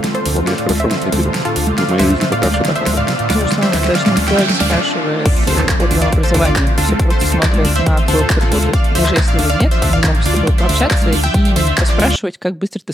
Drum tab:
CC |----------------|----------------|----------------|x---------------|
HH |xxoxxxoxxxoxxxox|xxoxxxoxxxoxxxox|xxoxxxoxxxox----|xxoxxxoxxxoxxxox|
CP |----------------|----------------|----------------|---xx-------x---|
SD |o---o---o---o---|o-o-o-o-o-o-o-o-|oooooooooooo----|----------------|
CG |o-----o---o----o|------o---o---o-|o-----o---o-----|---------------o|
BD |----------------|----------------|----------------|o---o---o-o-o---|

CC |----------------|----------------|----------------|
HH |xxoxxxoxxxoxxxox|xxoxxxoxxxoxxxox|xxoxxxoxxxoxxxox|
CP |----x-------xx--|---xx-------x---|----x-------xx--|
SD |----------------|----------------|----------------|
CG |-----o--------o-|---------------o|-----o--------o-|
BD |o---o---o---o---|o---o---o-o-o---|o---o---o---o---|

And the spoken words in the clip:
Выполняешь хорошо, мы тебя берем. В моей жизни пока все так работало. То же самое. Даже никто не спрашивает э, о твоем образовании. Все просто смотрят на твой опыт работы. И даже если его нет, они могут с тобой пообщаться и поспрашивать, как быстро ты